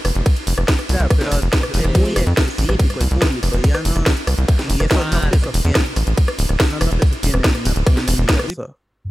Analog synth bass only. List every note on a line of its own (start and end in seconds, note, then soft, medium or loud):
0.05 0.12 F1 medium
0.15 0.22 F1 medium
0.47 0.54 F1 loud
0.58 0.65 F1 medium
0.89 0.96 C2 loud
1.00 1.07 C2 medium
1.32 1.39 F1 medium
1.42 1.49 F1 medium
1.74 1.81 F1 medium
1.84 1.91 F1 medium
2.16 2.23 F1 medium
2.27 2.34 F2 medium
2.58 2.65 A1 loud
2.69 2.76 A1 medium
3.01 3.08 C2 medium
3.11 3.18 C2 medium
3.43 3.50 F1 medium
3.53 3.60 F1 medium
3.85 3.92 F1 medium
3.96 4.03 F1 medium
4.27 4.34 C2 loud
4.38 4.45 C2 medium
4.70 4.77 F1 medium
4.80 4.87 F1 medium
5.12 5.19 F1 medium
5.22 5.29 F1 medium
5.54 5.61 E1 loud
5.65 5.72 E2 medium
5.96 6.03 A1 loud
6.07 6.14 A1 medium
6.39 6.46 D1 medium
6.49 6.56 D1 medium
6.81 6.88 E1 loud
6.91 6.99 E1 medium
7.23 7.30 E1 medium
7.34 7.41 E1 medium
7.65 7.72 D1 medium
7.76 7.83 D1 medium
8.08 8.15 E1 medium
8.18 8.25 E1 medium